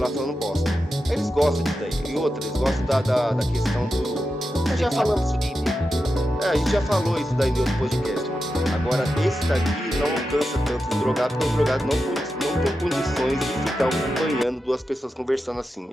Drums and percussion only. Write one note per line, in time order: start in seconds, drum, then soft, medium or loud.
0.05 tambourine soft
0.16 tambourine soft
0.41 tambourine medium
0.55 tambourine soft
0.66 snare loud
0.66 tambourine soft
0.91 tambourine medium
1.05 tambourine soft
1.16 tambourine soft
1.42 tambourine medium
1.55 tambourine soft
1.66 snare loud
1.66 tambourine soft
1.91 tambourine medium
2.05 tambourine soft
2.16 tambourine soft
2.41 tambourine medium
2.55 tambourine soft
2.66 snare loud
2.66 tambourine soft
2.91 snare soft
2.91 tambourine medium
3.05 tambourine soft
3.16 tambourine soft
3.41 tambourine medium
3.55 tambourine soft
3.66 snare loud
3.66 tambourine soft
3.91 tambourine medium
4.05 tambourine soft
4.16 tambourine soft
4.41 tambourine medium
4.55 tambourine soft
4.66 snare loud
4.66 tambourine soft
4.91 tambourine medium
5.05 tambourine soft
5.17 tambourine soft
5.41 tambourine medium
5.55 tambourine soft
5.66 snare loud
5.66 tambourine soft
5.91 tambourine medium
6.05 tambourine soft
6.16 tambourine soft
6.41 tambourine medium
6.55 tambourine soft
6.66 snare loud
6.66 tambourine soft
6.91 snare soft
6.91 tambourine medium
7.05 tambourine soft
7.17 tambourine soft
7.41 tambourine medium
7.55 tambourine soft
7.66 snare loud
7.66 tambourine soft
7.91 tambourine medium
8.05 tambourine soft
8.16 tambourine soft
8.41 tambourine medium
8.55 tambourine soft
8.66 snare loud
8.66 tambourine soft
8.91 tambourine medium
9.05 tambourine soft
9.17 tambourine soft
9.41 tambourine medium
9.55 tambourine soft
9.66 snare loud
9.66 tambourine soft
9.91 tambourine medium
10.05 tambourine soft
10.16 kick loud
10.16 snare soft
10.16 closed hi-hat medium
10.30 closed hi-hat medium
10.41 open hi-hat loud
10.66 kick loud
10.66 snare soft
10.66 closed hi-hat medium
10.80 closed hi-hat medium
10.91 open hi-hat loud
11.16 kick loud
11.16 snare medium
11.16 closed hi-hat medium
11.30 closed hi-hat medium
11.41 open hi-hat loud
11.66 kick loud
11.66 snare medium
11.66 closed hi-hat medium
11.80 closed hi-hat medium
11.91 open hi-hat loud
12.16 kick loud
12.16 snare medium
12.16 closed hi-hat medium
12.30 closed hi-hat soft
12.41 open hi-hat loud
12.66 kick loud
12.66 snare medium
12.66 closed hi-hat medium
12.80 closed hi-hat medium
12.91 open hi-hat loud
13.16 kick loud
13.16 snare medium
13.16 closed hi-hat medium
13.30 closed hi-hat medium
13.41 open hi-hat loud
13.66 kick loud
13.66 snare medium
13.66 closed hi-hat medium
13.80 closed hi-hat medium
13.91 open hi-hat loud
14.16 kick loud
14.16 snare medium
14.16 closed hi-hat medium
14.30 closed hi-hat medium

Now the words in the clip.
lá falando bosta. Eles gostam disso daí. E outra, eles gostam da, da, da questão do. Nós já falamos isso. Entender, né? É, a gente já falou isso daí em outro podcast. Agora, esse daqui não alcança tanto os drogados, porque os drogados não, não têm condições de ficar acompanhando duas pessoas conversando assim.